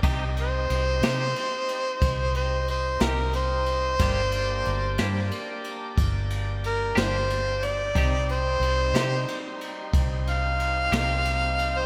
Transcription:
<<
  \new Staff \with { instrumentName = "Harmonica" } { \time 12/8 \key c \dorian \tempo 4. = 61 r8 c''2. c''8 c''8 bes'8 c''4~ | c''2 r2 bes'8 c''4 d''8~ | d''8 c''2 r4 f''2~ f''16 c''16 | }
  \new Staff \with { instrumentName = "Tonewheel organ" } { \time 12/8 \key c \dorian <c' ees' g' ees''>1. | <bes d' g' d''>1. | <c' ees' g' c''>1. | }
  \new Staff \with { instrumentName = "Clean electric guitar" } { \time 12/8 \key c \dorian <c c' ees' g'>8 r4 <c c' ees' g'>8 r2 r8 <c c' ees' g'>8 r4 | <g bes d' g'>8 r4 <g bes d' g'>8 r2 r8 <g bes d' g'>8 r4 | <c c' ees' g'>8 r4 <c c' ees' g'>8 r2 r8 <c c' ees' g'>8 r4 | }
  \new Staff \with { instrumentName = "Accordion" } { \time 12/8 \key c \dorian r1. | r1. | <g c' ees'>1. | }
  \new Staff \with { instrumentName = "Fingered electric bass" } { \clef bass \time 12/8 \key c \dorian c,4 c,8 c8 r4 c,4. c,4. | g,,4 g,,8 g,8 r4 g,,4. g,,4. | c,4 c,8 c8 r4 c,4. c,4. | }
  \new DrumStaff \with { instrumentName = "Drums" } \drummode { \time 12/8 <bd cymr>8 cymr8 cymr8 <cymr sn>8 cymr8 cymr8 <bd cymr>8 cymr8 cymr8 <cymr sn>8 cymr8 cymr8 | <bd cymr>8 cymr8 cymr8 <cymr sn>8 cymr8 cymr8 <bd cymr>8 cymr8 cymr8 <cymr sn>8 cymr8 cymr8 | <bd cymr>8 cymr8 cymr8 <cymr sn>8 cymr8 cymr8 <bd cymr>8 cymr8 cymr8 <cymr sn>8 cymr8 cymr8 | }
>>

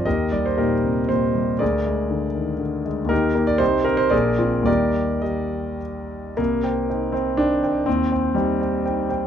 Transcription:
\new Staff \with { instrumentName = "Grand piano" } { \time 3/4 \key ees \major \tempo 4 = 120 << { <g' bes' ees''>8 d''16 c''16 <ees' g' bes'>4 c''4 | <aes' bes' d''>2~ <aes' bes' d''>8 r8 | <ees' g' bes'>8. d''16 <ees' g' c''>8 bes'16 c''16 <aes' bes' d''>4 | <g' bes' d''>4 <g' bes' ees''>4 r4 |
\key c \minor bes4. c'8 d'4 | c'4 g4. r8 | } \\ { ees,8 g8 bes,8 c8 bes,8 g8 | d,8 aes8 d8 ees8 d8 aes8 | ees,8 <bes ees'>8 c,8 <c' ees'>8 bes,,8 <c' f'>8 | <ees, g bes ees'>2. |
c,8 <c'' g''>8 <ees' c'' g''>8 <c'' g''>8 <ees' c'' g''>8 <c'' g''>8 | ees,8 <c'' g''>8 <ees' c'' g''>8 <c'' g''>8 <ees' c'' g''>8 <c'' g''>8 | } >> }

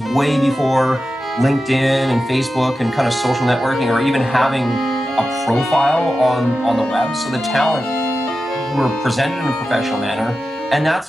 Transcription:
<<
  \new Staff \with { instrumentName = "Violin" } { \time 4/4 \key bes \minor \tempo 4 = 66 r1 | bes'8 c''16 des''16 ees''8 f''8 ges''8 bes'8 c''16 des''16 ees''8 | f''16 ges''16 f''8 ees''16 des''16 c''8 des''16 ees''16 f''8 des''4 | }
  \new Staff \with { instrumentName = "Violin" } { \time 4/4 \key bes \minor c''16 des''16 c''8 bes'16 aes'16 g'8 aes'16 bes'16 c''8 aes'4 | bes'8 aes'4. ges'16 ees'16 f'16 ges'16 ees'4 | f'8 a'4. bes'8 aes'8 bes'4 | }
  \new Staff \with { instrumentName = "Viola" } { \time 4/4 \key bes \minor c'8 e'4. f'8 ees'8 f'4 | des'8 bes8 c'8 des'8 ees'8 des'8 c'8 bes8 | a8 c'8 f'8 ees'8 des'8 c'8 des'8 ees'8 | }
>>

